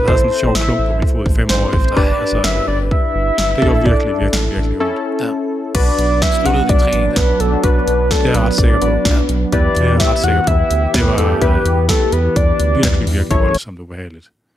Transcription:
0.08 A1 E4 A4 C5, kick
0.31 C5
0.43 A1
0.55 A1 E5, snare
0.79 A1
1.02 kick
1.26 A1, kick
1.49 A1 C5, snare
1.73 A1 C5, kick
1.97 G1 D4 G4 B4 D5, kick
2.20 D5
2.32 G1
2.44 G1 E5, snare
2.68 G1 D5
2.91 E5, kick
3.15 G1
3.38 G1, snare
3.62 A1 D4 E4 A4, kick
3.86 D5, kick
4.21 A1
4.33 A1, snare
4.57 A1
4.80 C#4 E4 A4
5.75 B1 F#3 B3 D4 F#4 B4 D5, kick, closed hi-hat, crash
5.98 B1, closed hi-hat
6.22 E5, kick, snare, closed hi-hat
6.46 B1 F#5, closed hi-hat
6.69 B1 D5, kick, closed hi-hat
6.93 A1, closed hi-hat
7.16 B1 B4, kick, snare, closed hi-hat
7.40 B1 A4, closed hi-hat
7.64 B1 D4 F#4 B4, kick, closed hi-hat
7.87 B1, closed hi-hat
8.11 A4, kick, snare, closed hi-hat
8.34 B1 B4, closed hi-hat
8.58 B1 D5, kick, closed hi-hat
8.82 A1 D4 F#4 B4, closed hi-hat
9.05 B1, kick, snare, closed hi-hat
9.29 B1, closed hi-hat
9.52 E2 E3 E4 G4 B4 D5, kick, closed hi-hat
9.76 E2, closed hi-hat
10.00 E5, kick, snare, closed hi-hat
10.23 E2 F#5, closed hi-hat
10.47 E2 E5, kick, closed hi-hat
10.71 D2, closed hi-hat
10.94 E2 B4, kick, snare, closed hi-hat
11.18 E2 A4, closed hi-hat
11.42 E2 E4 G4 B4, kick, closed hi-hat
11.65 E2, closed hi-hat
11.89 A4, kick, snare, closed hi-hat
12.12 E2 B4, closed hi-hat
12.36 E2 D5, kick, closed hi-hat
12.60 D2, closed hi-hat
12.83 E2, kick, snare, closed hi-hat
13.07 E2, open hi-hat
13.31 A1 A3 C#4 E4 A4 C#5, kick, closed hi-hat
13.54 A1, closed hi-hat

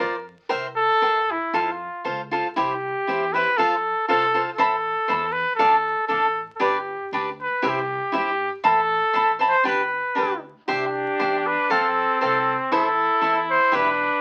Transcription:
Already playing: A#4
0.00 F2 F4 A#4 C5 D5
0.49 C2 A#4 C5 E5 G5
0.76 A4
1.02 G2 A#4 C5 E5 G5
1.31 E4
1.53 F2 F4 A4 C5 F5
1.61 E4
1.71 F4
2.04 C#2 F4 A4 C5 F5
2.31 F4 A4 C5 F5
2.56 C2 E4 G4 C5 E5
3.07 E2 E4 G4 C5 E5
3.33 E4 G4 B4 C5 E5
3.57 F2 F4 A4 C5 F5
4.08 C2 F4 A4 C5 F5
4.34 F4 A4 C5 F5
4.55 A4 C5
4.59 A1 E5 A5 B5
5.08 E2 C5 E5 A5 B5
5.32 B4
5.56 D2 D4 A4 D5 F5
6.08 A1 D4 A4 D5 F5
6.55 A4
6.60 G1 D4 G4 B4 D5
7.12 D2 D4 G4 B4 D5
7.42 B4
7.62 C2 E4 G4 C5 E5
7.68 G4
8.12 G2 E4 G4 C5 E5
8.64 A1 A4 C5 E5 A5 B5
9.13 A1 C5 E5 A5 B5
9.39 C5 E5 A5 B5
9.49 C5
9.64 G1 D4 G4 B4 G5
10.15 D2 D4 G4 B4 G5
10.68 C2 D4 G4 C5 E5 G5
11.19 E2 G4 C5 E5 G5
11.47 B4
11.70 F2 C4 A4 C5 F5 G5
12.21 C2 A4 C5 F5 G5
12.72 A1 E4 A4 C5 E5
13.21 E2 E4 A4 C5 E5
13.50 C5
13.72 E1 D4 E4 G4 B4 E5

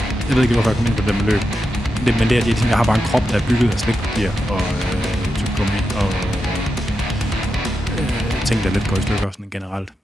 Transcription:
0.00 C#2 G#2
0.08 C#1 C#2 G#2, kick
0.19 C#1 C#2 G#2, kick, ride
0.30 D1 D2 A2, kick
0.41 C#1 C#2 G#2, kick, ride
0.51 E1 E2 B2, kick
0.64 C#1 C#2 G#2, snare, ride
0.77 snare
0.86 C#1 C#2 G#2, kick, ride
0.97 C#1 C#2 G#2, kick
1.07 C#1 C#2 G#2, kick, ride
1.18 C#1 C#2 G#2, kick
1.29 D1 D2 A2, kick, ride
1.40 C#1 C#2 G#2, kick
1.51 A1 A2 E3, snare, ride
1.63 C#1 C#2 G#2, kick
1.73 C#1 C#2 G#2, kick, ride
1.85 C#1 C#2 G#2, kick
1.96 C#1 C#2 G#2, kick, ride
2.06 C#1 C#2 G#2, kick
2.17 G1 G2 D3, kick, ride
2.28 C#1 C#2 G#2, kick
2.40 C#1 C#2 G#2, snare, ride
2.51 C#1 C#2 G#2, kick, snare
2.61 C#1 C#2 G#2, kick, ride
2.73 C#1 C#2 G#2, kick
2.84 C#1 C#2 G#2, kick, ride
2.95 A1 A2 E3, kick
3.06 F#1 F#2 C#3, kick, ride
3.16 C#1 C#2 G#2, kick
3.27 C#1 C#2 G#2, snare, ride
3.39 C#1 C#2 G#2, kick
3.50 C#1 C#2 G#2, kick, ride
3.60 C#1 C#2 G#2, kick
3.71 C#1 C#2 G#2, kick, ride
3.82 D1 D2 A2, kick
3.93 C#1 C#2 G#2, kick, ride
4.03 E1 E2 B2, kick
4.14 C#1 C#2 G#2, snare, ride
4.37 C#1 C#2 G#2, kick, ride
4.48 C#1 C#2 G#2, kick
4.59 C#1 C#2 G#2, kick, crash
4.70 C#1 C#2 G#2, kick
4.80 D1 D2 A2, kick, ride
4.91 C#1 C#2 G#2, kick
5.02 A1 A2 E3, snare, ride
5.13 C#1 C#2 G#2, kick, snare
5.24 C#1 C#2 G#2, kick, ride
5.35 C#1 C#2 G#2, kick
5.46 C#1 C#2 G#2, kick, ride
5.56 C#1 C#2 G#2, kick
5.67 G1 G2 D3, kick, ride
5.78 C#1 C#2 G#2, kick
5.88 C#1 C#2 G#2, snare, ride
6.00 C#1 C#2 G#2, kick, snare
6.10 C#1 C#2 G#2, kick, ride
6.21 C#1 C#2 G#2, kick
6.33 C#1 C#2 G#2, kick, ride
6.43 A1 A2 E3, kick
6.54 F#1 F#2 C#3, kick, ride
6.66 C#1 C#2 G#2, kick
6.77 C#1 C#2 G#2, snare, ride
6.88 C#1 C#2 G#2, kick
6.99 C#1 C#2 G#2, kick, ride
7.10 C#1 C#2 G#2, kick
7.21 C#1 C#2 G#2, kick, ride
7.32 D1 D2 A2, kick
7.43 C#1 C#2 G#2, kick, ride
7.54 E1 E2 B2, kick
7.65 C#1 C#2 G#2, snare, ride
7.87 C#1 C#2 G#2, kick, ride
7.98 C#1 C#2 G#2, kick
8.09 C#1 C#2 G#2, kick, ride
8.20 C#1 C#2 G#2, kick
8.31 D1 D2 A2, kick, ride
8.42 C#1 C#2 G#2, kick
8.51 A1 A2 E3, snare, ride
8.63 C#1 C#2 G#2, kick, snare
8.74 C#1 C#2 G#2, kick, ride
8.84 C#1 C#2 G#2, kick
8.95 C#1 C#2 G#2, kick, ride
9.07 C#1 C#2 G#2, kick
9.18 G1 G2 D3, kick, ride

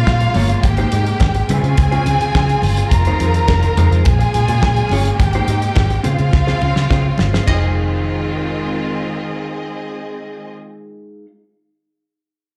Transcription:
Already playing: C#3 G#3 A#3 F4 F5
0.07 A#2, kick, snare, high conga
0.20 muted clean electric guitar stroke, closed hi-hat
0.34 G1 A#3 F4 G#4 C#5, open hi-hat, high conga
0.49 muted clean electric guitar stroke, closed hi-hat
0.63 G#1 C3 G4 G5, muted clean electric guitar stroke, kick, closed hi-hat, muted conga
0.77 A#3 D#4 G4 C5, closed hi-hat
0.92 G#2 A#3 D#4 G4 D#5, closed hi-hat
1.06 muted clean electric guitar stroke, closed hi-hat
1.20 G#1, muted clean electric guitar stroke, kick, snare, high conga
1.35 muted clean electric guitar stroke, closed hi-hat
1.49 C#3 G#3 C4 C#4 F4 G#4 C5 G#5, closed hi-hat, muted conga
1.64 C#3 G#3 C#4 F4 C5, closed hi-hat
1.77 C#2, muted clean electric guitar stroke, kick, closed hi-hat
1.91 G#3 C#4 F4 C5, closed hi-hat
2.06 C#3, muted clean electric guitar stroke, closed hi-hat, muted conga
2.20 C#3, muted clean electric guitar stroke, closed hi-hat
2.35 C#3, muted clean electric guitar stroke, kick, snare, high conga
2.49 muted clean electric guitar stroke, closed hi-hat
2.62 G1, open hi-hat, high conga
2.77 muted clean electric guitar stroke, closed hi-hat
2.90 F1 D#3 G#3 C4 A#4 A#5, muted clean electric guitar stroke, kick, closed hi-hat, muted conga
3.05 G#3 D#4 F4 C5, closed hi-hat
3.20 F2 G#3 D#4 F4 C5, closed hi-hat
3.34 muted clean electric guitar stroke, closed hi-hat
3.48 F1, muted clean electric guitar stroke, kick, snare, high conga
3.63 muted clean electric guitar stroke, closed hi-hat
3.77 F2 G#3 D#4 F4 C5, closed hi-hat, muted conga, low conga
3.91 F2 G#3 D#4 F4 C5, closed hi-hat
4.05 A#1 C#3 A#3 F4 G#4 G#5, muted clean electric guitar stroke, kick, closed hi-hat
4.19 muted clean electric guitar stroke, closed hi-hat
4.34 A#2, closed hi-hat, muted conga
4.48 A#2, muted clean electric guitar stroke, closed hi-hat
4.62 A#2, kick, snare, high conga
4.77 muted clean electric guitar stroke, closed hi-hat
4.89 G1 C#4 F4 G#4 C#5, open hi-hat, high conga
5.05 muted clean electric guitar stroke, closed hi-hat
5.19 G#1 C3 G4 G5, muted clean electric guitar stroke, kick, closed hi-hat, muted conga
5.33 A#3 D#4 G4 C5, closed hi-hat
5.47 G#2 A#3 D#4 G4 D#5, closed hi-hat, muted conga
5.62 muted clean electric guitar stroke, closed hi-hat
5.76 G#1, muted clean electric guitar stroke, kick, snare, high conga
5.90 muted clean electric guitar stroke, closed hi-hat
6.04 C#3 C4 F4 G#4 C5 F5, closed hi-hat, muted conga
6.19 C#3 C4 F4 G#4 C5, closed hi-hat
6.33 C#2, muted clean electric guitar stroke, kick, snare
6.47 C4 F4 G#4 C5, snare
6.62 C#3, muted clean electric guitar stroke, muted conga
6.76 C#3, muted clean electric guitar stroke, snare
6.90 C#3 C4 F4 G#4 C5, kick, snare, high conga
7.06 muted clean electric guitar stroke
7.18 G1, muted clean electric guitar stroke, snare, high conga
7.33 C4 F4 G#4 C5, snare
7.46 F1 D#3 G#3 C4 D#4 F4 G#4 D#5, kick, ride bell, muted conga
7.51 C5

